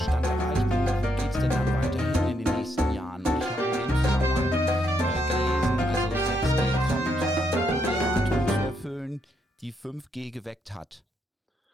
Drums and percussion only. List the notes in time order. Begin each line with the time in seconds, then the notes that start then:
0.08 low agogo, maracas
0.23 cowbell, high conga, low agogo, maracas
0.39 cowbell, high conga, maracas
0.55 cowbell, high conga, low timbale, low agogo, maracas
0.71 high conga, maracas
0.86 cowbell, high conga, low agogo, maracas
1.03 high conga, maracas
1.18 cowbell, high conga, low timbale, low agogo, maracas
1.34 cowbell, high conga, maracas
1.50 cowbell, high conga, low conga, low agogo, maracas
1.67 high conga, low conga, low agogo, maracas
1.82 cowbell, high conga, low timbale, maracas
1.99 cowbell, maracas
2.14 cowbell, high conga, high timbale, maracas
2.46 cowbell, high conga, high timbale, maracas
2.78 cowbell, high conga, high timbale, maracas
3.25 cowbell, high conga, high timbale, maracas
3.41 cowbell, high conga, low agogo, maracas
3.57 high conga, maracas
3.72 cowbell, high conga, low timbale, low agogo, maracas
3.88 cowbell, high conga, maracas
4.04 cowbell, high conga, low conga, low agogo, maracas
4.20 low agogo, maracas
4.36 cowbell, high conga, low timbale, maracas
4.51 cowbell, high conga, maracas
4.67 cowbell, low agogo, maracas
4.83 high conga, low agogo, maracas
4.99 cowbell, high conga, low timbale, maracas
5.15 low agogo, maracas
5.30 cowbell, high conga, low agogo, maracas
5.47 cowbell, high conga, maracas
5.63 cowbell, high conga, low timbale, low agogo, maracas
5.78 high conga, maracas
5.93 cowbell, high conga, low agogo, maracas
6.10 high conga, maracas
6.26 cowbell, high conga, low timbale, low agogo, maracas
6.42 cowbell, high conga, maracas
6.57 cowbell, high conga, low conga, low agogo, maracas
6.74 high conga, low agogo, maracas
6.89 cowbell, high conga, low timbale, maracas
7.05 cowbell, high conga, maracas
7.20 cowbell, high conga, high timbale, low agogo, maracas
7.37 high conga, high timbale, low agogo, maracas
7.52 cowbell, high bongo, high conga, low timbale, maracas
7.68 high bongo, low timbale, low agogo, maracas
7.84 cowbell, low bongo, high conga, low timbale, low agogo, maracas
8.00 cowbell, low bongo, high conga, low timbale, maracas
8.16 cowbell, low bongo, high conga, low timbale, low agogo, maracas
8.31 low bongo, high conga, low timbale, maracas
8.47 low bongo, low conga, low timbale, maracas